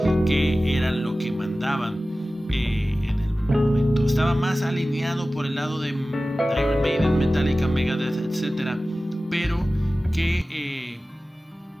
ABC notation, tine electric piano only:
X:1
M:4/4
L:1/16
Q:"Swing 16ths" 1/4=69
K:E
V:1 name="Tine electric piano"
B z12 z3 | z12 z [Be] [Gc] [FB]- | [FB] z12 z3 |]
V:2 name="Tine electric piano"
[E,G,DF]16 | [C,A,B,G]12 z4 | [E,G,DF]16 |]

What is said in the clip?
que eran lo que mandaban eh, en el momento. Estaba más alineado por el lado de Iron Maiden, Metallica, Megadeth, etc. Pero que eh,